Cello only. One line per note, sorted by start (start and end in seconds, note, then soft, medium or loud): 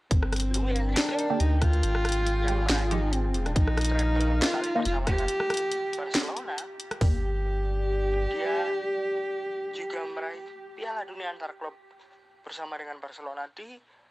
0.11 0.98 C4 loud
0.97 1.42 D4 loud
1.40 1.63 D#4 loud
1.62 2.93 F4 loud
2.91 3.14 D#4 loud
3.13 3.48 C4 loud
3.46 3.56 D4 loud
3.56 4.44 D#4 loud
4.43 4.78 F4 loud
4.76 4.85 D#4 loud
4.86 4.96 F4 loud
5.08 6.54 G4 loud
7.01 11.23 G4 loud